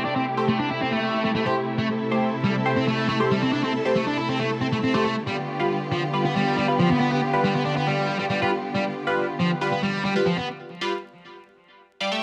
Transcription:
0.00 5.22 C3 medium
0.00 5.22 A3 medium
0.00 5.22 E4 medium
0.00 1.75 G4 medium
0.05 0.15 D4 medium
0.16 0.24 C4 medium
0.37 0.49 A3 medium
0.37 0.49 G4 medium
0.37 0.49 C5 medium
0.48 0.57 A3 medium
0.59 0.69 D4 medium
0.70 0.80 E4 medium
0.81 0.91 C4 medium
0.92 1.23 A3 medium
1.24 1.29 A3 medium
1.35 1.44 A3 medium
1.46 1.57 A3 medium
1.46 1.57 G4 medium
1.46 1.55 G4 medium
1.46 1.57 C5 medium
1.78 1.87 A3 medium
1.78 5.23 A4 medium
2.11 2.30 A3 medium
2.11 2.30 G4 medium
2.11 2.30 C5 medium
2.44 2.54 G3 medium
2.65 2.77 A3 medium
2.65 2.77 G4 medium
2.65 2.77 C5 loud
2.76 2.85 C4 medium
2.87 3.07 A3 medium
3.09 3.18 A3 medium
3.20 3.31 A3 medium
3.20 3.31 G4 medium
3.20 3.31 C5 medium
3.31 3.42 G3 medium
3.42 3.52 C4 medium
3.53 3.63 D4 medium
3.64 3.72 C4 medium
3.85 3.97 A3 medium
3.85 3.97 G4 medium
3.85 3.97 C5 loud
3.96 4.05 A3 medium
4.07 4.17 D4 medium
4.18 4.28 E4 medium
4.29 4.39 C4 medium
4.39 4.49 A3 medium
4.61 4.67 C4 medium
4.72 4.77 A3 medium
4.84 4.92 C4 medium
4.94 5.05 A3 medium
4.94 5.04 A3 medium
4.94 5.05 G4 medium
4.94 5.05 C5 medium
5.05 5.15 A3 medium
5.26 10.44 D3 medium
5.26 5.36 G3 medium
5.26 10.44 B3 medium
5.26 10.44 F4 medium
5.26 10.44 G4 medium
5.59 5.78 G3 medium
5.59 5.78 F4 medium
5.59 5.78 B4 medium
5.92 6.02 F3 medium
6.13 6.25 G3 medium
6.13 6.25 F4 medium
6.13 6.25 B4 medium
6.25 6.33 B3 medium
6.35 6.56 G3 medium
6.57 6.66 G3 medium
6.68 6.79 G3 medium
6.68 6.79 F4 medium
6.68 6.79 B4 medium
6.79 6.89 F3 medium
6.90 6.99 B3 medium
7.00 7.10 B3 medium
7.12 7.20 B3 medium
7.33 7.45 G3 medium
7.33 7.45 F4 medium
7.33 7.45 B4 loud
7.44 7.53 G3 loud
7.55 7.65 B3 medium
7.65 7.75 D4 medium
7.77 7.87 B3 medium
7.87 8.18 G3 medium
8.19 8.25 G3 medium
8.30 8.39 G3 medium
8.42 8.53 G3 medium
8.42 8.53 F4 medium
8.42 8.50 F4 medium
8.42 8.53 B4 medium
8.74 8.83 G3 medium
9.07 9.25 G3 medium
9.07 9.25 F4 medium
9.07 9.25 B4 medium
9.39 9.50 F3 medium
9.61 9.73 G3 medium
9.61 9.73 F4 medium
9.61 9.73 B4 medium
9.72 9.81 B3 medium
9.83 10.04 G3 medium
10.05 10.14 G3 medium
10.16 10.27 G3 medium
10.16 10.27 F4 medium
10.16 10.27 B4 medium
10.26 10.37 F3 medium
10.37 10.47 B3 medium
10.81 10.93 G3 medium
10.81 10.93 F4 medium
10.81 10.93 B4 medium
12.00 12.10 G3 medium
12.00 12.10 F4 medium
12.00 12.10 D5 medium
12.11 12.23 A3 medium
12.11 12.23 G4 medium
12.11 12.23 E5 medium

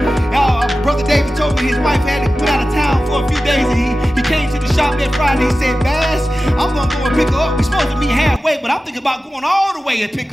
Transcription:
0.00 2.91 G#1 medium
0.00 1.11 B3 loud
0.00 0.02 D#4 medium
0.00 1.12 D#4 medium
0.00 0.04 F#4 medium
0.00 2.89 G#4 medium
0.00 0.07 A#4 medium
0.00 6.45 F#5 medium
0.04 1.13 F#4 medium
0.04 1.14 A#4 loud
0.17 kick loud
0.17 closed hi-hat medium
0.48 kick loud
0.61 closed hi-hat medium
0.61 claves medium
0.70 clap loud
1.06 closed hi-hat medium
1.11 1.76 B3 medium
1.11 1.79 D#4 medium
1.15 1.80 F#4 medium
1.15 1.81 A#4 medium
1.15 kick loud
1.28 closed hi-hat soft
1.37 claves soft
1.50 kick medium
1.50 closed hi-hat medium
1.58 clap loud
1.72 closed hi-hat soft
1.72 claves medium
1.77 2.34 B3 medium
1.77 2.36 D#4 medium
1.83 2.38 F#4 medium
1.83 2.39 A#4 medium
1.95 kick loud
1.95 closed hi-hat medium
2.26 kick loud
2.36 2.87 B3 medium
2.36 2.90 D#4 medium
2.36 closed hi-hat medium
2.41 2.91 F#4 medium
2.41 2.93 G#4 loud
2.48 clap loud
2.84 closed hi-hat medium
2.89 3.54 B3 medium
2.89 3.56 D#4 medium
2.93 8.36 G#1 medium
2.93 3.58 F#4 medium
2.93 8.36 B4 medium
2.93 8.36 D#6 medium
2.93 kick loud
2.97 3.59 B4 medium
3.06 closed hi-hat soft
3.15 cabasa medium
3.28 kick medium
3.28 closed hi-hat medium
3.37 clap loud
3.51 closed hi-hat soft
3.51 claves medium
3.55 4.65 B3 medium
3.55 4.68 D#4 medium
3.59 4.69 F#4 medium
3.59 cabasa medium
3.63 4.70 B4 loud
3.73 kick loud
3.73 closed hi-hat medium
4.04 kick loud
4.04 cabasa medium
4.17 closed hi-hat medium
4.17 claves medium
4.26 clap loud
4.48 cabasa medium
4.61 closed hi-hat medium
4.66 5.31 B3 medium
4.66 5.33 D#4 medium
4.70 5.36 F#4 medium
4.70 5.37 B4 medium
4.70 kick loud
4.83 closed hi-hat soft
4.92 cabasa medium
4.92 claves soft
5.06 closed hi-hat medium
5.14 clap loud
5.28 closed hi-hat soft
5.28 claves medium
5.32 6.42 B3 medium
5.32 6.45 D#4 medium
5.36 6.47 F#4 medium
5.36 cabasa medium
5.41 6.48 B4 medium
5.50 kick loud
5.50 closed hi-hat medium
5.81 kick loud
5.81 cabasa medium
5.94 closed hi-hat medium
6.03 clap loud
6.25 cabasa medium
6.39 closed hi-hat medium
6.43 7.09 B3 medium
6.43 7.11 D#4 medium
6.48 7.13 F#4 medium
6.48 7.15 B4 medium
6.48 8.36 G#5 medium
6.48 kick loud
6.61 closed hi-hat soft
6.69 cabasa medium
6.83 kick medium
6.83 closed hi-hat medium
6.91 clap loud
7.05 closed hi-hat soft
7.05 claves medium
7.10 8.20 B3 loud
7.10 8.23 D#4 medium
7.10 cabasa medium
7.16 8.24 F#4 medium
7.16 8.26 B4 loud
7.27 kick loud
7.27 closed hi-hat medium
7.58 kick loud
7.58 cabasa medium
7.72 closed hi-hat medium
7.72 claves medium
7.80 clap loud
8.03 cabasa medium
8.16 closed hi-hat medium
8.22 8.36 B3 medium
8.22 8.36 D#4 medium
8.26 8.36 F#4 medium
8.26 8.36 B4 medium
8.26 kick loud

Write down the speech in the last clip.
Y'all, uh, Brother David told me his wife had went out of town for a few days and he, he came to the shop that Friday. He said, Bass, I'm to go and pick her up. We're supposed to meet halfway, but I'm thinking about going all the way and pick